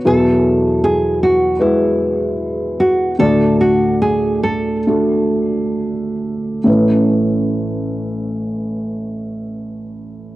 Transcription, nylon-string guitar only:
X:1
M:4/4
L:1/8
Q:1/4=70
K:A
V:1 name="Nylon-string guitar"
A2 G F E2 z F | A F G A3 z2 | z8 |]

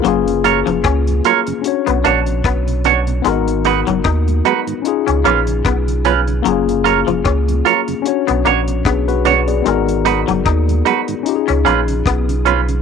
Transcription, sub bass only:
X:1
M:4/4
L:1/16
Q:"Swing 16ths" 1/4=75
K:F#
V:1 name="Sub bass" clef=bass
F,,,3 E,,, C,,2 z3 B,,, A,,,2 B,,,4 | G,,,3 F,,, D,,2 z3 C,, A,,,2 B,,,4 | F,,,3 E,,, C,,2 z3 B,,, A,,,2 B,,,4 | G,,,3 F,,, D,,2 z3 C,, A,,,2 B,,,4 |]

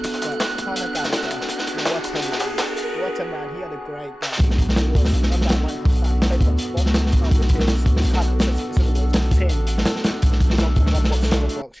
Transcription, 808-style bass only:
X:1
M:4/4
L:1/8
Q:"Swing 16ths" 1/4=165
K:Bdor
V:1 name="808-style bass" clef=bass
z8 | z8 | z8 | B,,,3 D,, B,,,3 z |
B,,,3 D,, z C,,3 | B,,,3 D,, B,,,3 z | B,,,3 D,, A,,,2 z2 | B,,,3 D,, B,,,3 z |]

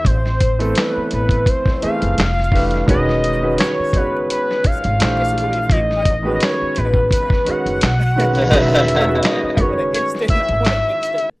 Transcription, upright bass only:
X:1
M:4/4
L:1/16
Q:"Swing 16ths" 1/4=85
K:E
V:1 name="Upright bass" clef=bass
A,,,4 z2 A,,,2 z3 F,,, =F,,,4 | E,,,4 z2 F,,,2 z3 G,,, ^A,,,4 | A,,,4 z2 A,,,2 z3 F,,, B,,,4 | E,,,4 z2 F,,,2 z3 G,,,2 z3 |]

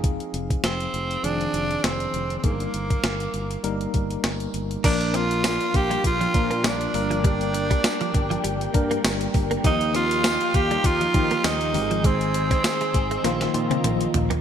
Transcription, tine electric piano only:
X:1
M:4/4
L:1/8
Q:"Swing 16ths" 1/4=100
K:Bbmix
V:1 name="Tine electric piano"
[F,CEA]2 z2 [E,F,CA]3 z | [G,B,EAB]3 z [G,B,EB]3 z | [F,B,DB]3 z2 [F,B,DB]2 [G,B,DB]- | [G,B,DB]2 z3 [G,B,DB]2 z |
[F,B,EG]3 z2 [F,B,EG]2 [E,A,CGA]- | [E,A,CGA]2 z2 [E,F,B,F] [E,F,B,F]2 z |]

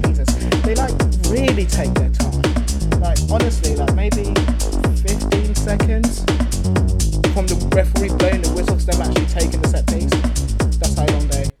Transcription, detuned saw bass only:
X:1
M:4/4
L:1/16
Q:1/4=125
K:B
V:1 name="Detuned saw bass" clef=bass
z2 B,,, B,,, z2 B,,, F,,, z2 B,,, B,,, z2 B,,, B,,, | z2 C,, C,, z2 C,, G,,,3 D,, D,, z2 C,, C,, | z2 G,,, G,,, z2 G,,, F,,, z2 G,,, G,,, z2 G,,, G,,, | z2 F,,, F,,, z2 F,,, F,,3 G,,, G,,, z2 F,,, F,,, |
z2 B,,, B,,, z2 B,,, F,,, z2 B,,, B,,, z2 B,,, B,,, | z2 C,, C,, z2 C,, G,,, z2 C,, C,, z2 G,,, G,,, |]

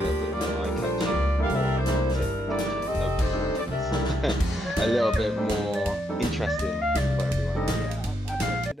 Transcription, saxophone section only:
X:1
M:4/4
L:1/8
Q:"Swing" 1/4=165
K:F
V:1 name="Saxophone section"
[F,B,DG] [B,FGd] [G,DFB]2 [A,DFc] [B,FGd]2 [DGBf] | [DGBe] [B,EGc]2 [G,DEB]2 [B,EGd]2 [CGA_e]- | [CGA_e] [A,_EGc]2 [CGAd] [DGB=e]3 z | z8 |
z8 | z8 |]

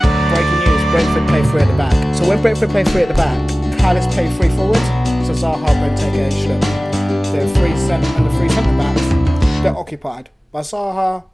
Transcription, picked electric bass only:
X:1
M:6/8
L:1/8
Q:3/8=64
K:D
V:1 name="Picked electric bass" clef=bass
D,,2 D,,3 D,, | D,,4 C,,2 | B,,,2 B,,,4 | G,,,4 G,,2 |
=C,,2 C,,4 | D,, z4 z |]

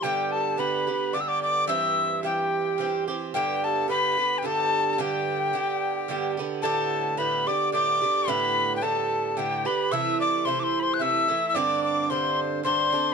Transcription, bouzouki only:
X:1
M:3/4
L:1/8
Q:"Swing" 1/4=109
K:G
V:1 name="Bouzouki"
[G,,D,B,G]2 [G,,D,B,G] [D,B,G] [G,,D,B,G]2 | [G,,E,CG]2 [G,,E,CG]2 [G,,E,CG] [E,CG] | [G,,D,B,G]2 [G,,D,B,G] [D,B,G] [G,,D,B,G]2 | [G,,D,B,G]2 [G,,D,B,G]2 [G,,D,B,G] [D,B,G] |
[A,,D,B,G]2 [A,,D,B,G] [D,B,G] [A,,D,B,G] [D,B,G] | [A,,D,B,G]2 [A,,D,B,G]2 [A,,D,B,G] [D,B,G] | [C,E,A,E]2 [C,E,A,E]2 [C,E,A,E] [E,A,E] | [G,,D,CD]2 [G,,D,CD]2 [G,,D,CD] [D,CD] |]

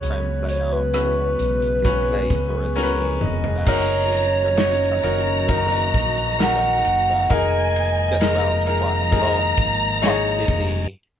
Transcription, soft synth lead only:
X:1
M:4/4
L:1/16
Q:1/4=66
K:F#
V:1 name="Soft synth lead"
c2 c B8- B3 d2 | c8 d4 f4 | d6- d d4 z3 d2 |]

